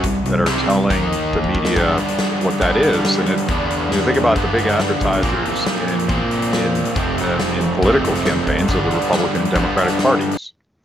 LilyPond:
<<
  \new Staff \with { instrumentName = "Overdriven electric guitar" } { \clef bass \time 4/4 \key g \mixolydian \tempo 4 = 139 <c g>8 <c g>8 <c g c'>8 <c g>8 <ees bes ees'>2 | <g, d g b d'>2 <g, d g b d'>2 | <g, d g b d'>2 <g, d g b d'>2 | <bes, f bes c'>2 <bes, f bes c'>2 |
<f, c f a c'>2 <f, c f a c'>2 | <g, d g b d'>2 <g, d g b d'>2 | }
  \new Staff \with { instrumentName = "Picked electric bass" } { \clef bass \time 4/4 \key g \mixolydian c,8 c,8 c,8 c,8 ees,2 | g,8 r4. g2 | e,2 g,4. b,,8 | bes,,8 r4. bes,2 |
f,,2 f,,4. f,8 | g,,8 r4. g,2 | }
  \new DrumStaff \with { instrumentName = "Drums" } \drummode { \time 4/4 <hh bd>8 hh8 <hh sn>8 <hh sn>8 <hh bd>8 hh8 bd16 bd16 bd16 sn16 | <hh bd>8 hh16 hh16 <hh sn>8 hh16 hh16 <hh bd>8 hh16 hh16 <hh sn>8 hh16 hh16 | <hh bd>8 hh8 <hh sn>8 hh8 <hh bd>8 hh16 hh16 <hh sn>8 <hh bd>16 hh16 | <hh bd>8 hh16 hh16 <hh sn>8 hh16 hh16 <hh bd>8 hh16 hh16 <hh sn>8 hh16 hh16 |
<hh bd>8 hh8 <hh sn>8 hh8 <hh bd>8 hh16 <hh sn>16 <hh sn>8 <hh bd>16 hh16 | <hh bd>8 hh16 hh16 <hh sn>8 hh16 hh16 <hh bd>8 hh16 <hh sn>16 <hh sn>8 hh16 hh16 | }
>>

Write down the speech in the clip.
that are telling the media what that is. And it, you know, think about the big advertisers in in uh, in political campaigns of the Republican and Democratic parties.